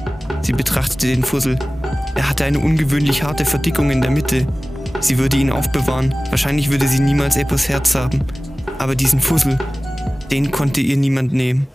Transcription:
Already playing: A1 D3 A3 C#4 F#4 E5
0.07 kick, cross-stick
0.21 closed hi-hat
0.30 D2, cross-stick
0.44 kick, closed hi-hat
0.53 A1, cross-stick
0.68 closed hi-hat
0.76 E1 E3, kick
0.91 closed hi-hat
1.01 B3
1.14 kick, closed hi-hat
1.23 cross-stick
1.37 closed hi-hat
1.46 B1 G4
1.61 cross-stick, closed hi-hat
1.68 D4
1.84 G5, cross-stick
1.93 kick
2.07 closed hi-hat
2.16 cross-stick
2.30 closed hi-hat
2.39 G5
2.54 G5, closed hi-hat
2.62 E1, kick
2.77 closed hi-hat
2.83 E5
3.00 closed hi-hat
3.09 cross-stick
3.23 closed hi-hat
3.32 B1 G5
3.47 cross-stick, closed hi-hat
3.70 E5
3.79 kick, cross-stick
3.93 closed hi-hat
4.02 cross-stick
4.16 closed hi-hat
4.25 cross-stick
4.39 closed hi-hat
4.48 E1, kick
4.63 closed hi-hat
4.86 kick, closed hi-hat
4.95 cross-stick
5.09 closed hi-hat
5.18 B1
5.32 cross-stick, closed hi-hat
5.56 G5, cross-stick
5.65 kick
5.79 closed hi-hat
5.88 cross-stick
6.02 closed hi-hat
6.12 G5
6.25 G5, closed hi-hat
6.35 E1, kick
6.49 closed hi-hat
6.72 closed hi-hat
6.81 G5, cross-stick
6.95 closed hi-hat
7.05 B1
7.18 cross-stick, closed hi-hat
7.51 kick, cross-stick
7.65 closed hi-hat
7.74 cross-stick
7.88 closed hi-hat
7.98 cross-stick
8.12 closed hi-hat
8.21 D1 D3, kick
8.35 closed hi-hat
8.42 A3, cabasa
8.58 C#4, kick, closed hi-hat
8.68 cross-stick
8.82 closed hi-hat
8.91 A1, cabasa
9.05 cross-stick, closed hi-hat
9.28 F#4 F#5, cross-stick
9.37 kick, cabasa
9.51 closed hi-hat
9.60 cross-stick
9.74 closed hi-hat
9.83 F#5, cabasa
9.92 E5
9.98 F#5, closed hi-hat
10.07 D1, kick
10.21 closed hi-hat
10.30 cabasa
10.44 closed hi-hat
10.53 cross-stick
10.67 closed hi-hat

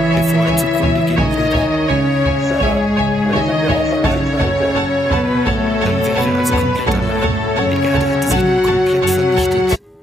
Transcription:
Already playing: E3 C#4 E4 G#4 C#5 E5
0.11 C#2 C#5 E5 G#5
0.45 C#2 C#5 E5 G#5
0.81 C#2 C#5 E5 G#5, taiko low
1.17 C#2 D#3 C#4 D#4 G#4 C#5 D#5 E5 G#5, taiko
1.52 C#2 C#5 E5 G#5, taiko low
1.88 C#2 C#3 C#4 C#5 E5 G#5
2.24 C#2 C#5 E5 G#5, taiko low
2.59 C#2 G#2 G#3 G#4 C#5 E5 G#5, taiko
2.96 C#2 C#5 E5 G#5
3.32 C#2 D#3 D#4 C#5 D#5 E5 G#5
3.68 C#2 C#5 E5 G#5, taiko low
4.04 F#1 C#3 C#4 F#4 A4 C#5 F#5 A5, taiko
4.39 F#1 A4 C#5 F#5 A5, taiko low
4.74 F#1 A4 C#5 F#5 A5
5.10 F#1 B2 B3 A4 B4 C#5 F#5 A5, taiko low
5.46 F#1 A2 A3 A4 C#5 F#5 A5, taiko
5.81 F#1 A4 C#5 F#5 A5
6.16 F#1 B2 B3 A4 B4 C#5 F#5 A5
6.51 F#1 A4 C#5 F#5 A5, taiko low
6.87 F#1 A2 A3 C#4 F#4 A4 C#5 F#5 A5, taiko
7.22 F#1 A4 C#5 F#5 A5, taiko low
7.56 F#1 C#3 C#4 A4 C#5 F#5 A5
7.93 F#1 A4 C#5 F#5 A5, taiko low
8.30 F#1 F#3 F#4 A4 C#5 F#5 A5, taiko
8.65 F#1 A4 C#5 F#5 A5
9.01 F#1 F#3 F#4 A4 C#5 F#5 A5
9.36 F#1 A4 C#5 F#5 A5, taiko low
9.71 A1 E3 C#4 E4 A4 C#5 E5 A5, taiko

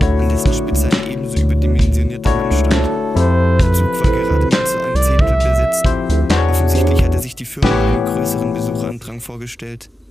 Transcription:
0.01 D2 D3 A3 E4 F#4 C#5, kick, closed hi-hat
0.46 D4 F#4 C#5, kick, closed hi-hat
0.72 C#2
0.91 snare, clap, closed hi-hat
1.36 D2, closed hi-hat
1.62 D4 F#4 C#5
1.79 kick, closed hi-hat
2.25 C#2 A3 D4 E4 F#4 C#5, kick, closed hi-hat
2.50 C#2 D4 F#4 C#5
2.70 D4 F#4 A4 C#5, snare, clap, closed hi-hat
3.15 F2 F3 C4 E4 G4 A4 C5, closed hi-hat
3.60 B4, kick, closed hi-hat
4.04 E4 A4 C5, kick, closed hi-hat
4.31 D2
4.51 C5, snare, clap, closed hi-hat
4.95 C2 D5, closed hi-hat
5.19 E4 A4 C5 E5, kick
5.40 closed hi-hat
5.84 D2 F3 C4 E4 G4 C5, kick, closed hi-hat
6.09 D2 E4 A4 C5, closed hi-hat
6.30 E2 E3 B3 D4 F#4 G#4 C5, muted clean electric guitar stroke, snare, clap, closed hi-hat
6.38 C#5
6.54 closed hi-hat
6.75 D4 G#4 C#5, closed hi-hat
6.99 kick
7.62 A1 A2 E3 B3 G4 B4 C#5, kick, snare, crash
7.71 C#5

